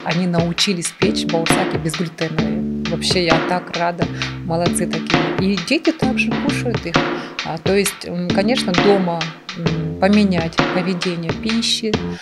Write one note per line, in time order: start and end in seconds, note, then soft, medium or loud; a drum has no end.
0.11 closed hi-hat medium
0.38 kick medium
0.38 closed hi-hat soft
0.58 closed hi-hat medium
0.85 closed hi-hat soft
1.02 1.41 D2 medium
1.02 kick loud
1.02 closed hi-hat medium
1.29 closed hi-hat soft
1.46 snare loud
1.46 closed hi-hat medium
1.75 kick medium
1.94 closed hi-hat medium
2.21 closed hi-hat soft
2.38 3.16 D2 loud
2.38 kick loud
2.38 closed hi-hat medium
2.85 closed hi-hat soft
3.11 kick medium
3.11 closed hi-hat soft
3.30 snare loud
3.30 closed hi-hat medium
3.74 closed hi-hat medium
4.02 4.56 C2 medium
4.02 kick medium
4.02 closed hi-hat soft
4.22 closed hi-hat medium
4.66 5.04 D2 loud
4.66 kick medium
4.66 closed hi-hat medium
4.93 closed hi-hat soft
5.10 snare loud
5.10 closed hi-hat medium
5.38 kick medium
5.57 closed hi-hat medium
5.85 closed hi-hat soft
6.02 6.41 D2 loud
6.02 kick loud
6.02 closed hi-hat medium
6.31 snare soft
6.48 6.70 C2 medium
6.48 closed hi-hat medium
6.74 kick medium
6.74 closed hi-hat soft
6.94 snare loud
6.94 closed hi-hat medium
7.39 closed hi-hat medium
7.66 kick medium
7.66 closed hi-hat medium
7.86 closed hi-hat medium
8.30 8.68 D2 loud
8.30 kick medium
8.30 closed hi-hat medium
8.57 closed hi-hat medium
8.74 snare loud
8.74 closed hi-hat medium
9.21 closed hi-hat medium
9.49 closed hi-hat soft
9.66 10.43 F2 loud
9.66 kick loud
9.66 closed hi-hat medium
10.13 closed hi-hat soft
10.38 kick medium
10.38 closed hi-hat soft
10.58 snare loud
10.58 closed hi-hat medium
11.02 closed hi-hat medium
11.29 11.84 D#2 medium
11.29 kick loud
11.29 closed hi-hat soft
11.49 closed hi-hat medium
11.94 12.18 F2 loud
11.94 kick medium
11.94 closed hi-hat medium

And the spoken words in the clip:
они научились печь баурсаки безглютеновые. Вообще я так рада, молодцы такие. И дети также кушают их. А, то есть, конечно, дома поменять поведение пищи,